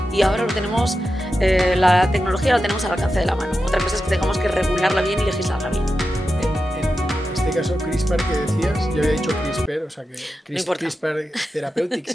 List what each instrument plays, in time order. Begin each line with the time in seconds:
Already playing: analog synth pad D#3 F#3 G#3 B3 F#4, oud F#4
0.09 udu, cabasa
0.22 fm bass G#1, oud D#4, udu, cabasa
0.37 oud F#4, cabasa
0.49 oud G#4, kick, clap, cabasa
0.65 cabasa
0.77 fm bass D#2, oud F#4, mid tom, cabasa
0.93 cabasa
1.05 analog synth pad F5, kick, cabasa
1.19 oud D#4, cabasa
1.32 fm bass G#1, cabasa
1.47 udu, cabasa
1.60 oud F#4, kick, clap, cabasa
1.75 mid tom, cabasa
1.88 fm bass G#2, cabasa
2.02 fm bass C#2, oud G#4, cabasa
2.14 oud F#4, kick, cabasa
2.31 cabasa
2.42 fm bass D#2, oud D#4, mid tom, cabasa
2.57 oud G#4, udu, cabasa
2.70 oud D#5, kick, clap, cabasa
2.86 cabasa
2.97 fm bass C#2, oud D#4, mid tom, udu, cabasa
3.13 fm bass G#1, cabasa
3.25 analog synth pad A#2 D#3 F#3 D#4 F#4, kamancheh A#4, kick, cabasa
3.40 oud D#4, closed hi-hat, cabasa
3.51 fm bass D#1, kamancheh C#5, cabasa
3.68 closed hi-hat, cabasa
3.80 oud F#4, kick, clap, cabasa
3.95 closed hi-hat, cabasa
4.07 fm bass D#2, kamancheh D#5, cabasa
4.22 fm bass G#1, oud A#4, closed hi-hat, cabasa
4.35 oud F#4, kick, cabasa
4.50 udu, cabasa
4.62 fm bass D#1, oud D#4, udu, cabasa
4.78 oud F#4, closed hi-hat, cabasa
4.90 oud A#4, kick, clap, cabasa
5.05 closed hi-hat, cabasa
5.17 fm bass A#1, oud F#4, mid tom, cabasa
5.33 closed hi-hat, mid tom, cabasa
5.45 analog synth pad C#4, kamancheh F#4, kick, cabasa
5.60 oud D#4, closed hi-hat, cabasa
5.72 fm bass D#1, kamancheh G#4, cabasa
5.88 closed hi-hat, cabasa
6.00 oud F#4, kamancheh A#4, kick, clap, cabasa
6.15 closed hi-hat, mid tom, cabasa
6.27 fm bass D#2, kamancheh D#5, cabasa
6.42 fm bass G#1, oud A#4, closed hi-hat, cabasa
6.55 oud F#4, kick, cabasa
6.71 cabasa
6.83 fm bass D#1, oud D#4, mid tom, cabasa
6.98 oud F#4, closed hi-hat, udu, cabasa
7.10 oud A#4, kick, clap, cabasa
7.25 closed hi-hat, cabasa
7.37 fm bass A#1, oud F#4, mid tom, cabasa
7.52 closed hi-hat, cabasa
7.65 analog synth pad G#3 B3, kick, cabasa
7.80 oud D#4, closed hi-hat, cabasa
7.92 fm bass G#1, cabasa
8.07 closed hi-hat, cabasa
8.19 oud F#4, kick, clap, cabasa
8.34 closed hi-hat, cabasa
8.47 fm bass G#2, kamancheh A#4, cabasa
8.62 fm bass C#2, oud G#4, closed hi-hat, cabasa
8.75 oud F#4, kamancheh B4, kick, cabasa
8.91 udu, cabasa
9.03 fm bass G#1, oud D#4, udu, cabasa
9.18 oud F#4, closed hi-hat, cabasa
9.30 oud G#4, kamancheh D#5, kick, clap, cabasa
9.45 closed hi-hat, cabasa
9.58 fm bass D#2, oud F#4, mid tom, cabasa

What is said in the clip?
Y ahora lo tenemos, eh, la tecnología la tenemos al alcance de la mano. Otra cosa es que tengamos que regularla bien y legislarla bien. En, este caso, CRISPR que decías, yo había dicho CRISPR, o sea que CRISPR Therapeutics